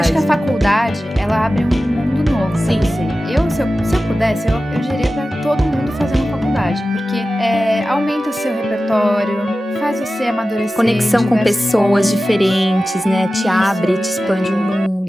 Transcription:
0.00 2.22 D4 medium
0.00 2.22 G4 medium
0.00 2.23 B4 medium
0.00 0.85 D5 medium
0.05 0.86 G2 medium
0.05 0.28 G2 medium
0.05 0.87 D3 medium
0.05 0.87 G3 medium
0.05 0.88 B3 medium
0.05 0.86 D4 medium
0.05 kick loud
0.05 floor tom medium
0.34 mid tom medium
0.47 floor tom medium
0.61 kick loud
0.61 snare medium
0.88 1.70 D3 medium
0.88 1.70 G3 medium
0.88 1.70 B3 medium
0.88 1.69 D4 medium
0.88 floor tom medium
0.92 1.69 G2 medium
1.16 1.27 G1 medium
1.16 kick medium
1.29 1.40 E2 medium
1.29 floor tom medium
1.42 1.65 G1 medium
1.57 floor tom medium
1.57 mid tom medium
1.70 1.94 D2 medium
1.70 2.24 G2 medium
1.70 2.25 D3 medium
1.70 2.25 G3 medium
1.70 2.26 B3 medium
1.70 kick medium
1.70 snare medium
1.70 mid tom medium
1.74 2.26 D4 medium
1.98 2.10 G1 medium
2.11 2.23 G1 medium
2.26 3.18 A1 medium
2.26 3.08 A2 medium
2.26 3.08 E3 medium
2.26 3.11 A3 medium
2.26 4.46 C#4 medium
2.26 3.08 C#4 medium
2.26 4.46 E4 medium
2.26 3.07 E4 medium
2.26 6.66 A4 medium
2.26 2.36 D5 medium
2.26 kick medium
2.26 floor tom medium
2.34 2.44 C#5 medium
2.42 2.56 D5 medium
2.54 2.83 E5 loud
2.54 mid tom medium
2.68 floor tom medium
2.81 3.39 F#5 loud
2.81 kick loud
2.81 snare medium
3.09 3.92 E3 medium
3.09 3.94 A3 medium
3.09 3.91 C#4 medium
3.09 3.90 E4 medium
3.09 floor tom medium
3.13 3.91 A2 medium
3.37 3.52 E2 medium
3.37 4.48 E5 loud
3.37 kick loud
3.50 4.30 A1 medium
3.50 floor tom medium
3.78 floor tom medium
3.92 4.46 A2 medium
3.92 4.47 E3 medium
3.92 4.48 A3 medium
3.92 4.48 C#4 medium
3.92 4.48 E4 medium
3.92 kick loud
3.92 snare medium
4.47 4.71 D2 medium
4.47 5.29 D3 medium
4.47 5.30 A3 medium
4.47 6.67 D4 medium
4.47 5.30 D4 medium
4.47 6.67 F#4 soft
4.47 5.30 F#4 medium
4.47 5.83 F#5 loud
4.47 kick medium
4.47 floor tom medium
4.76 mid tom medium
4.90 floor tom medium
5.03 kick loud
5.03 snare medium
5.31 6.12 D3 medium
5.31 6.13 A3 medium
5.31 6.13 D4 medium
5.31 6.12 F#4 medium
5.31 floor tom medium
5.59 5.70 D2 medium
5.59 kick loud
5.72 5.84 B2 medium
5.72 floor tom medium
5.86 6.09 D2 medium
5.86 6.46 E5 loud
6.01 floor tom medium
6.01 mid tom medium
6.13 6.37 A1 medium
6.13 6.67 D3 medium
6.13 6.68 A3 medium
6.13 6.69 D4 medium
6.13 6.69 F#4 medium
6.13 kick medium
6.13 snare soft
6.42 6.53 D2 medium
6.42 6.73 F#5 medium
6.42 mid tom medium
6.56 6.67 A1 medium
6.56 floor tom medium
6.69 8.08 G3 medium
6.69 8.89 B3 medium
6.69 8.88 G4 medium
6.69 10.80 A4 medium
6.69 7.30 G5 loud
6.97 8.08 B4 medium
7.25 7.80 G4 medium
7.25 7.54 F#5 medium
7.53 8.91 D4 medium
7.53 7.80 E5 medium
7.81 8.36 G4 medium
7.81 8.52 D5 loud
8.09 8.91 B4 medium
8.37 8.92 G4 medium
8.52 8.93 C#5 loud
8.64 8.91 A3 medium
8.91 10.30 A3 medium
8.91 10.83 F#4 medium
8.91 9.46 B4 loud
8.91 14.86 C#5 medium
9.20 10.30 C#5 medium
9.45 10.03 F#4 medium
9.45 9.54 C#5 medium
9.53 9.62 B4 medium
9.60 10.01 C#5 medium
9.76 10.85 E4 medium
10.01 10.58 F#4 medium
10.01 10.80 E5 medium
10.30 10.89 C#5 medium
10.58 11.69 F#4 medium
10.84 11.13 B2 medium
10.84 13.03 D4 medium
10.84 13.03 B4 medium
11.15 12.51 B2 medium
11.41 12.50 C#5 medium
11.69 12.21 F#4 medium
11.94 13.06 D4 medium
11.94 12.23 D5 loud
12.22 12.78 F#4 medium
12.22 12.51 E5 loud
12.50 13.06 C#5 medium
12.50 12.78 F#5 loud
12.76 13.06 F#4 medium
12.76 13.05 G5 loud
13.03 13.33 A3 medium
13.03 14.86 F#4 medium
13.03 14.86 A4 medium
13.03 13.31 A5 loud
13.31 14.86 A3 medium
13.31 13.61 F#5 loud
13.60 14.71 C#5 medium
13.60 13.87 E5 loud
13.85 14.43 F#4 medium
13.85 14.68 C#5 medium
14.17 14.86 E4 medium
14.44 14.86 F#4 medium
14.69 14.86 C#5 medium
14.69 14.86 E5 loud

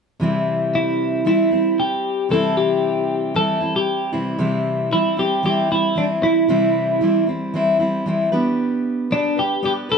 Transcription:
0.20 1.25 C3 medium
0.20 1.24 E3 medium
0.20 1.25 G3 medium
0.20 1.26 C4 medium
0.24 1.27 E4 medium
0.75 1.26 E4 medium
1.25 1.51 E3 soft
1.25 1.52 G3 medium
1.25 1.51 C4 medium
1.25 1.80 E4 medium
1.25 1.50 E4 medium
1.51 2.31 G3 soft
1.51 2.32 C4 soft
1.51 2.33 E4 soft
1.80 2.27 G4 medium
2.29 3.34 C3 medium
2.29 3.34 E3 medium
2.29 3.35 G3 medium
2.29 3.36 C4 medium
2.29 2.57 A4 medium
2.33 3.37 E4 medium
2.57 3.36 G4 medium
3.34 3.61 E3 medium
3.34 3.61 G3 medium
3.34 3.61 C4 medium
3.34 3.59 E4 medium
3.34 3.76 A4 medium
3.61 4.13 G3 soft
3.61 4.13 C4 soft
3.61 4.12 E4 soft
3.76 4.11 G4 medium
4.13 4.37 C3 soft
4.13 4.38 E3 soft
4.13 4.38 G3 soft
4.13 4.39 C4 soft
4.13 4.39 E4 medium
4.39 4.91 C3 medium
4.39 4.90 E3 medium
4.39 4.92 G3 medium
4.39 4.92 C4 medium
4.39 4.92 E4 medium
4.91 5.18 E3 soft
4.91 5.18 G3 soft
4.91 5.17 C4 soft
4.91 5.19 E4 medium
4.91 5.16 E4 medium
5.17 5.43 G3 soft
5.17 5.44 C4 soft
5.17 5.44 E4 soft
5.17 5.45 G4 medium
5.43 5.70 E3 medium
5.43 5.70 G3 soft
5.43 5.70 C4 medium
5.43 5.68 E4 medium
5.43 5.71 G4 medium
5.69 5.96 G3 soft
5.69 5.96 C4 soft
5.69 5.96 E4 soft
5.69 5.98 E4 medium
5.96 6.48 E3 medium
5.96 6.49 G3 soft
5.96 6.49 C4 medium
5.96 6.05 D4 medium
5.96 6.49 E4 medium
6.23 7.24 E4 medium
6.48 7.01 C3 medium
6.48 7.00 E3 medium
6.48 7.01 G3 medium
6.48 7.01 C4 medium
6.48 7.02 E4 medium
7.01 7.27 E3 medium
7.01 7.28 G3 soft
7.01 7.27 C4 medium
7.01 7.26 E4 medium
7.27 7.54 G3 soft
7.27 7.54 C4 soft
7.27 7.53 E4 soft
7.54 7.80 E3 medium
7.54 7.80 G3 medium
7.54 7.80 C4 medium
7.54 7.78 E4 medium
7.80 8.06 G3 soft
7.80 8.07 C4 soft
7.80 8.06 E4 medium
8.06 8.32 E3 medium
8.06 8.33 G3 medium
8.06 8.32 C4 medium
8.06 8.32 E4 medium
8.32 9.09 B3 medium
8.32 9.11 D4 medium
8.32 9.12 G4 medium
8.32 9.11 B4 medium
9.11 9.37 B3 soft
9.11 9.37 D4 soft
9.11 9.38 D4 medium
9.11 9.37 G4 soft
9.11 9.35 B4 soft
9.37 9.62 D4 soft
9.37 9.63 G4 soft
9.37 9.64 G4 medium
9.37 9.63 B4 soft
9.63 9.89 B3 medium
9.63 9.89 D4 medium
9.63 9.90 G4 medium
9.63 9.72 G4 medium
9.63 9.88 B4 medium
9.89 9.97 D4 soft
9.89 9.97 G4 soft
9.89 9.97 A4 medium
9.89 9.97 B4 soft

